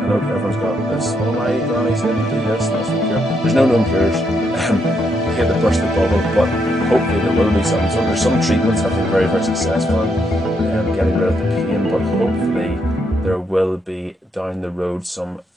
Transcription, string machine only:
0, 0, Header, 1, 2, 480
1, 0, Start_track
1, 0, Tempo, 560748
1, 1266, Time_signature, 4, 2, 24, 8
1, 11423, End_track
2, 0, Start_track
2, 0, Title_t, "String machine"
2, 0, Program_c, 0, 50
2, 0, Note_on_c, 0, 59, 79
2, 0, Note_on_c, 0, 64, 90
2, 0, Note_on_c, 0, 69, 92
2, 0, Note_on_c, 0, 74, 80
2, 0, Note_on_c, 0, 79, 74
2, 3186, Note_off_c, 0, 69, 0
2, 3187, Note_off_c, 0, 79, 0
2, 3539, Note_on_c, 0, 69, 91
2, 3966, Note_on_c, 0, 79, 88
2, 8078, Note_on_c, 0, 67, 94
2, 8221, Note_off_c, 0, 69, 0
2, 10865, Note_on_c, 0, 57, 93
2, 10866, Note_off_c, 0, 59, 0
2, 10866, Note_off_c, 0, 64, 0
2, 10866, Note_off_c, 0, 79, 0
2, 11138, Note_on_c, 0, 62, 81
2, 11423, Note_off_c, 0, 57, 0
2, 11423, Note_off_c, 0, 62, 0
2, 11423, Note_off_c, 0, 67, 0
2, 11423, Note_off_c, 0, 74, 0
2, 11423, End_track
0, 0, End_of_file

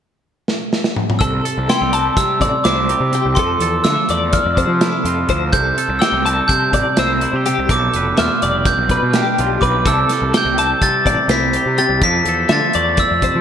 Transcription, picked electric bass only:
0, 0, Header, 1, 2, 480
1, 0, Start_track
1, 0, Key_signature, 0, "major"
1, 0, Tempo, 481155
1, 1202, Time_signature, 9, 3, 24, 8
1, 13376, End_track
2, 0, Start_track
2, 0, Title_t, "Picked electric bass"
2, 0, Program_c, 0, 34
2, 1204, Note_on_c, 0, 36, 84
2, 1385, Note_off_c, 0, 36, 0
2, 1573, Note_on_c, 0, 36, 78
2, 1660, Note_off_c, 0, 36, 0
2, 1814, Note_on_c, 0, 36, 82
2, 2083, Note_off_c, 0, 36, 0
2, 2165, Note_on_c, 0, 48, 78
2, 2398, Note_on_c, 0, 33, 76
2, 2413, Note_off_c, 0, 48, 0
2, 2491, Note_off_c, 0, 33, 0
2, 2649, Note_on_c, 0, 36, 89
2, 2920, Note_off_c, 0, 36, 0
2, 2995, Note_on_c, 0, 48, 85
2, 3181, Note_off_c, 0, 48, 0
2, 3246, Note_on_c, 0, 36, 79
2, 3337, Note_off_c, 0, 36, 0
2, 3362, Note_on_c, 0, 41, 98
2, 3545, Note_off_c, 0, 41, 0
2, 3591, Note_on_c, 0, 40, 78
2, 3779, Note_off_c, 0, 40, 0
2, 3846, Note_on_c, 0, 50, 99
2, 3937, Note_off_c, 0, 50, 0
2, 4084, Note_on_c, 0, 40, 70
2, 4357, Note_off_c, 0, 40, 0
2, 4445, Note_on_c, 0, 41, 75
2, 4627, Note_off_c, 0, 41, 0
2, 4661, Note_on_c, 0, 53, 84
2, 4852, Note_off_c, 0, 53, 0
2, 5035, Note_on_c, 0, 41, 81
2, 5220, Note_off_c, 0, 41, 0
2, 5279, Note_on_c, 0, 38, 85
2, 5515, Note_off_c, 0, 38, 0
2, 5515, Note_on_c, 0, 36, 93
2, 5699, Note_off_c, 0, 36, 0
2, 5874, Note_on_c, 0, 36, 75
2, 5968, Note_off_c, 0, 36, 0
2, 6110, Note_on_c, 0, 36, 79
2, 6387, Note_off_c, 0, 36, 0
2, 6472, Note_on_c, 0, 48, 81
2, 6710, Note_on_c, 0, 33, 81
2, 6725, Note_off_c, 0, 48, 0
2, 6804, Note_off_c, 0, 33, 0
2, 6966, Note_on_c, 0, 36, 91
2, 7235, Note_off_c, 0, 36, 0
2, 7315, Note_on_c, 0, 48, 87
2, 7497, Note_off_c, 0, 48, 0
2, 7568, Note_on_c, 0, 36, 77
2, 7655, Note_off_c, 0, 36, 0
2, 7675, Note_on_c, 0, 35, 104
2, 7857, Note_off_c, 0, 35, 0
2, 7926, Note_on_c, 0, 29, 80
2, 8103, Note_off_c, 0, 29, 0
2, 8174, Note_on_c, 0, 40, 96
2, 8258, Note_off_c, 0, 40, 0
2, 8409, Note_on_c, 0, 29, 75
2, 8675, Note_off_c, 0, 29, 0
2, 8752, Note_on_c, 0, 35, 71
2, 8934, Note_off_c, 0, 35, 0
2, 9003, Note_on_c, 0, 47, 76
2, 9181, Note_off_c, 0, 47, 0
2, 9368, Note_on_c, 0, 35, 82
2, 9544, Note_off_c, 0, 35, 0
2, 9592, Note_on_c, 0, 35, 81
2, 9829, Note_off_c, 0, 35, 0
2, 9829, Note_on_c, 0, 36, 83
2, 10011, Note_off_c, 0, 36, 0
2, 10194, Note_on_c, 0, 36, 74
2, 10284, Note_off_c, 0, 36, 0
2, 10427, Note_on_c, 0, 36, 84
2, 10700, Note_off_c, 0, 36, 0
2, 10794, Note_on_c, 0, 48, 80
2, 11029, Note_on_c, 0, 33, 78
2, 11044, Note_off_c, 0, 48, 0
2, 11121, Note_off_c, 0, 33, 0
2, 11255, Note_on_c, 0, 36, 86
2, 11534, Note_off_c, 0, 36, 0
2, 11630, Note_on_c, 0, 48, 83
2, 11813, Note_off_c, 0, 48, 0
2, 11864, Note_on_c, 0, 36, 73
2, 11958, Note_off_c, 0, 36, 0
2, 11988, Note_on_c, 0, 41, 100
2, 12172, Note_off_c, 0, 41, 0
2, 12226, Note_on_c, 0, 40, 79
2, 12411, Note_off_c, 0, 40, 0
2, 12469, Note_on_c, 0, 50, 96
2, 12562, Note_off_c, 0, 50, 0
2, 12722, Note_on_c, 0, 40, 76
2, 12993, Note_off_c, 0, 40, 0
2, 13078, Note_on_c, 0, 41, 73
2, 13260, Note_off_c, 0, 41, 0
2, 13322, Note_on_c, 0, 53, 83
2, 13376, Note_off_c, 0, 53, 0
2, 13376, End_track
0, 0, End_of_file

